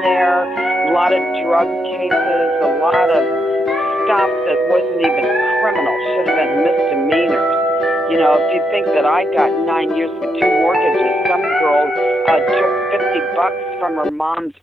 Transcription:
Already playing: C#5
0.04 C#4 F#4 A#4 C#5 G#5
0.56 C#4 F#4 A#4 C#5 F#5
1.06 C#4 F#4 A#4 C#5 D#5
1.58 C#4 F#4 A#4 C#5
1.92 C#4 F#4 C#5
2.10 E4 G4 B4 E5 G5
2.62 E4 G4 B4 E5
2.94 E5
3.14 E4 G4 B4 E5
3.65 E4 G4 B4 D5 E5
3.98 E4 B4 E5
4.16 F#4 A4 B4 D#5
4.70 F#4 A4 B4 D#5
5.04 G5
5.22 F#4 A4 B4 D#5 A5
5.73 F#4 A4 B4 D#5 B5
6.05 F#4 A4 D#5
6.26 E4 G4 B4 D5 G5
6.58 E4 B4 D5
6.77 E4 G4 B4 D5
7.12 E5
7.28 E4 G4 B4 D5 E5
7.80 E4 G4 B4 D5
8.12 E4 B4 D5 E5
8.33 E4 G4 B4 D5
8.84 E4 G4 B4 D5
9.37 E4 G4 B4 D5
9.68 F#4
9.88 E4 G4 B4 D5
10.22 E4 B4 D5
10.41 F#4 G4 A4 B4 D5 F#5
10.75 A5
10.88 F#4 G4
10.92 F#4 G4 B4 D5 G5
11.25 G4 D5 G5
11.44 F#5
11.95 F#4 G4 B4 D5
12.28 F#4 G4 D5 E5
12.47 F#4 G4 B4 D5
13.00 F#4 G4 B4 D5 G5
13.32 G4 D5
14.04 F#4 G4 A4 B4 D5

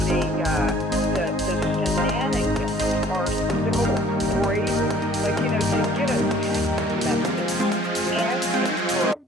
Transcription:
Already playing: G#2 D#3 G#3 C4 D#4 C5 G#5, riser
0.00 G#1
0.10 G#3 C4 D#4 C5 F5, closed hi-hat
0.22 kick, closed hi-hat
0.33 G#3 C4 D#4 C5 D#5
0.45 G#1, open hi-hat
0.56 G#1 G#2 D#3 G#3 C4 D#4, closed hi-hat
0.69 kick, closed hi-hat
0.80 closed hi-hat
0.92 G#1 G#3 C4 D#4 C5 D#5, open hi-hat
1.04 closed hi-hat
1.15 kick, closed hi-hat
1.27 G#3 C4 D#4 C5 D#5, closed hi-hat
1.39 G#1, open hi-hat
1.51 closed hi-hat
1.61 G#2 D#3 G#3 C4 D#4 C5 D#5 A#5, kick, closed hi-hat
1.74 closed hi-hat
1.86 G#1, open hi-hat
1.97 G#3 C4 D#4 C5 F5, closed hi-hat
2.09 kick, closed hi-hat
2.21 G#3 C4 D#4 C5 D#5, closed hi-hat
2.33 G#1, open hi-hat
2.43 G#1 G#2 D#3 G#3 C4 D#4, closed hi-hat
2.56 kick, closed hi-hat
2.68 open hi-hat
2.79 G#1 G#3 C4 D#4 C5 D#5, open hi-hat
2.91 closed hi-hat
3.03 kick, closed hi-hat
3.15 G#3 C4 D#4 C5 D#5, closed hi-hat
3.26 G#1, open hi-hat
3.38 closed hi-hat
3.49 G2 D#3 G3 A#3 D#4 A#4 D#5 G5, kick, closed hi-hat
3.73 G1, open hi-hat
3.85 G3 A#3 D#4 A#4 F5, closed hi-hat
3.97 kick, closed hi-hat
4.08 G3 A#3 D#4 A#4 C#5
4.20 G1, open hi-hat
4.31 G1 G2 D#3 G3 A#3 D#4, closed hi-hat
4.44 kick, closed hi-hat
4.55 closed hi-hat
4.67 G1 G3 A#3 D#4 A#4 D#5, open hi-hat
4.79 closed hi-hat
4.90 kick, closed hi-hat
5.02 G3 A#3 D#4 A#4 D#5, closed hi-hat
5.14 G1, open hi-hat
5.26 closed hi-hat
5.36 G2 D#3 G3 A#3 D#4 A#4 D#5, kick, closed hi-hat
5.49 closed hi-hat
5.61 G1, open hi-hat
5.72 G3 A#3 D#4 A#4 F5, closed hi-hat
5.84 kick, closed hi-hat
5.96 G3 A#3 D#4 A#4 C#5, closed hi-hat
6.08 G1, open hi-hat
6.18 G1 G2 D#3 G3 A#3 D#4, closed hi-hat
6.31 kick, closed hi-hat
6.43 open hi-hat
6.54 D#2, open hi-hat
6.66 closed hi-hat
6.78 G3 A#3 D#4 A#4 C#5, kick, closed hi-hat
6.90 G3 A#3 D#4 A#4 G5, closed hi-hat
7.01 F1, open hi-hat
7.13 closed hi-hat
7.24 F3 G#3 C4 F4 C5 F5 G#5, kick, closed hi-hat, shaker
7.37 shaker
7.48 F1, open hi-hat, shaker
7.60 G#3 C4 F4 C5 G5, closed hi-hat, shaker
7.72 kick, closed hi-hat, shaker
7.83 G#3 C4 F4 C5 D#5, shaker
7.95 F1, open hi-hat, shaker
8.06 F1 F3 G#3 C4 F4, closed hi-hat, shaker
8.17 F3 G#3 C4 F4 C5 F5, kick, closed hi-hat, shaker
8.30 closed hi-hat, shaker
8.42 F1, open hi-hat, shaker
8.54 G#3 C4 F4 C5 G5, closed hi-hat, shaker
8.65 kick, closed hi-hat, shaker
8.77 G#3 C4 F4 C5 D#5, closed hi-hat, shaker
8.89 F1, open hi-hat, shaker
8.99 F3 G#3 C4 F4, closed hi-hat, shaker

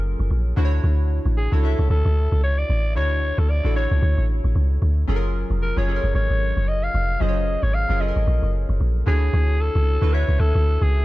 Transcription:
Already playing: F#1 F#3 C#4 F4 G#4 A4 A#4 C#5
0.20 F#1
0.31 A#1
0.56 D2 D3 D4 E4 F#4 C5
0.65 C#5
0.84 D2
1.26 A1
1.38 G#4
1.51 C#2 D3 D4 E4 F#4 A4 C#5
1.62 D3 D4 E4 F#4 E5
1.79 C#2
1.90 D2 A4
2.05 D2
2.32 C#2
2.44 C#5
2.59 D5
2.70 A1
2.95 D2 D3 D4 E4 F#4 C#5
3.38 D2 A4
3.50 D5
3.64 A1 D3 D4 E4 F#4 A4
3.75 D3 D4 E4 F#4 C#5
3.91 C#2
4.02 D2
4.18 A1
4.44 A1
4.55 C#2
4.82 D2
5.07 F#1 F#3 C#4 F4 G#4 A4
5.16 A#4
5.50 F1
5.62 A#4
5.76 F#1 F#3 C#4 F4 G#4 C#5
5.87 F#3 C#4 F4 G#4 A4
5.96 A#4
6.04 F#1
6.15 G#1 C#5
6.30 G#1
6.57 F#1
6.68 D#5
6.84 F5
6.94 F1
7.20 F#1 F#3 C#4 F4 G#4 C5 D#5
7.28 C#5
7.63 G#1 C#5
7.74 F5
7.88 F#1 F#3 C#4 F4 G#4 A#4
8.00 F#3 C#4 F4 G#4 A4 D#5
8.08 A#4
8.16 G#1
8.27 A#1
8.43 F#1
8.69 F#1
8.80 A#1
9.06 D2 D3 D4 E4 F#4 G#4 C#5
9.34 D2
9.61 A4
9.75 C#2
10.01 D2 D3 D4 E4 F#4 B4
10.12 D3 D4 E4 F#4 C#5 E5
10.29 C#2
10.40 D2 A4
10.55 D2
10.82 C#2 G#4

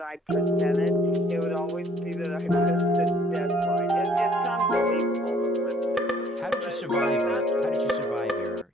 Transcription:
0.29 F3 F4 G4, shaker
0.33 G#4 D#5
0.47 shaker
0.59 shaker
0.74 shaker
0.87 shaker
1.15 shaker
1.30 shaker
1.42 shaker
1.57 shaker
1.69 shaker
1.85 shaker
1.97 shaker
2.12 shaker
2.24 shaker
2.40 shaker
2.49 F3 F4 G4, shaker
2.53 G#4 F5
2.67 shaker
2.79 shaker
2.95 shaker
3.07 shaker
3.35 F5, shaker
3.50 D#5, shaker
3.62 F5, shaker
3.77 shaker
3.89 G5, shaker
4.05 G#5, shaker
4.17 F5 C6, shaker
4.32 F5 G#5, shaker
4.44 shaker
4.59 G#5 C6, shaker
4.69 A#3 F4 G#4, shaker
4.74 C5 C#5
4.87 shaker
5.00 shaker
5.15 shaker
5.27 shaker
5.55 shaker
5.70 shaker
5.82 shaker
5.97 cross-stick, shaker
6.09 cross-stick, shaker
6.25 shaker
6.37 shaker
6.52 cross-stick, shaker
6.65 shaker
6.80 shaker
6.89 A#3 F4 G#4, shaker
6.94 C5 C#5
7.02 D#5
7.07 shaker
7.20 shaker
7.35 shaker
7.47 shaker
7.62 shaker
7.75 shaker
7.90 cross-stick, shaker
8.02 shaker
8.18 shaker
8.30 cross-stick, shaker
8.45 shaker
8.57 shaker

